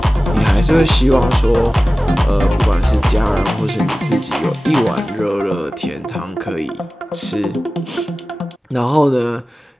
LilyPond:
<<
  \new Staff \with { instrumentName = "Synth stab" } { \clef bass \time 4/4 \key f \minor \tempo 4 = 140 r8. <f aes c'>16 r8 <f aes c'>16 r2 r16 | r8. <f aes c'>16 r8 <f aes c'>16 r2 r16 | r8. <f aes c'>16 r8 <f aes c'>16 r2 r16 | r8. <f aes c'>16 r8 <f aes c'>16 r2 r16 |
r8. <f aes c'>16 r8 <f aes c'>16 r2 r16 | }
  \new Staff \with { instrumentName = "Synth arpeggio sound" } { \clef bass \time 4/4 \key f \minor r16 f'16 f16 r16 f'16 f16 r16 f'16 f16 r16 f'16 f16 r16 f'16 f16 r16 | f'16 f16 r16 f'16 f16 r16 f'16 f16 r16 f'16 f16 r16 f'16 f16 r16 f'16 | f16 r16 f'16 f16 r16 f'16 f16 r16 f'16 f16 r16 c'16 f16 f16 aes16 f'16 | f16 r16 f'16 f16 r16 f'16 f16 r16 f'16 f16 r16 f'16 f16 r16 f'16 f16 |
r16 f'16 f16 r16 f'16 f16 r16 f'16 f16 r16 f'16 f16 r16 f'16 f16 r16 | }
  \new Staff \with { instrumentName = "Analog synth bass" } { \clef bass \time 4/4 \key f \minor r16 f,,16 f,,8 r8 f,,8 r8 f,,8 r8 f,,8 | r16 f,,16 f,,8 r8 aes,,8 r8 c,8 r8 f,,8 | r1 | r1 |
r1 | }
  \new DrumStaff \with { instrumentName = "Drums" } \drummode { \time 4/4 <hc hh bd cymr>16 <hh toml>16 hho16 <hh toml>16 <hc hh bd cymr>16 <hh toml>16 hho16 hh16 <hc hh bd cymr>16 hh16 hho16 hh16 <hc hh bd cymr>16 hh16 hho16 hh16 | <hc hh bd cymr>16 <hh toml>16 hho16 <hh toml>16 <hc hh bd cymr>16 <hh toml>16 hho16 hh16 <hc hh bd cymr>16 hh16 hho16 hh16 <hc hh bd cymr>16 hh16 hho16 hh16 | <hc hh cymr>16 <hh toml>16 hho16 <hh toml>16 <hc hh cymr>16 <hh toml>16 hho16 hh16 <hc hh cymr>16 <hh toml>16 hho16 <hh toml>16 <hc hh cymr>16 hh16 hho16 hh16 | r8 hh16 hh16 hh16 hh16 hh16 hh16 hh16 hh8 hh16 hh16 hh16 hh16 hh16 |
hh16 hh16 hh16 hh16 hh16 hh16 hh16 hh16 hh16 hh8 hh16 hh16 hh16 hh16 hh16 | }
>>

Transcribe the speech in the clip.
你还是会希望说，呃，不管是家人或是你自己，有一碗热热的甜汤可以吃。然后呢，